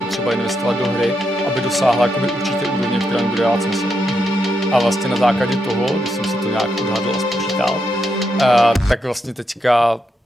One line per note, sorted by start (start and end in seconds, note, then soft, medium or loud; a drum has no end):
0.00 8.71 G3 medium
0.00 8.71 D4 medium
0.00 8.74 G4 medium
0.00 8.71 A4 medium
0.00 0.12 A#4 medium
0.00 downlifter medium
0.13 2.99 D5 medium
0.13 closed hi-hat medium
0.31 closed hi-hat medium
0.49 closed hi-hat medium
0.85 closed hi-hat medium
1.03 closed hi-hat medium
1.21 closed hi-hat medium
1.39 closed hi-hat soft
1.57 closed hi-hat medium
1.75 closed hi-hat medium
1.93 closed hi-hat medium
2.29 closed hi-hat medium
2.47 closed hi-hat medium
2.65 closed hi-hat medium
2.83 closed hi-hat soft
3.01 5.87 A#4 medium
3.01 closed hi-hat medium
3.19 closed hi-hat medium
3.37 closed hi-hat medium
3.72 closed hi-hat medium
3.90 closed hi-hat medium
4.08 closed hi-hat medium
4.26 closed hi-hat soft
4.44 closed hi-hat medium
4.62 closed hi-hat medium
4.80 closed hi-hat medium
5.16 closed hi-hat medium
5.52 closed hi-hat medium
5.70 closed hi-hat soft
5.88 8.74 C5 medium
5.88 closed hi-hat medium
6.06 closed hi-hat medium
6.24 closed hi-hat medium
6.60 closed hi-hat medium
6.78 closed hi-hat medium
6.96 closed hi-hat medium
7.14 closed hi-hat soft
7.32 closed hi-hat medium
7.50 closed hi-hat medium
7.68 closed hi-hat medium
8.03 closed hi-hat medium
8.03 swell medium
8.22 closed hi-hat medium
8.40 closed hi-hat medium
8.58 closed hi-hat soft
8.75 8.93 G1 loud
8.75 8.93 G3 medium
8.75 8.93 D4 medium
8.75 8.93 G4 medium
8.75 8.93 A4 medium
8.75 8.93 A#4 medium
8.75 kick loud
8.75 closed hi-hat medium
8.75 crash loud
8.75 sub drop medium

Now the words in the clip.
potřeba investovat do hry, aby dosáhla jakoby určité úrovně, která mi bude dávat smysl. Mm. A vlastně na základě toho, když jsem si to nějak odhadl a spočítal, uh, tak vlastně teďka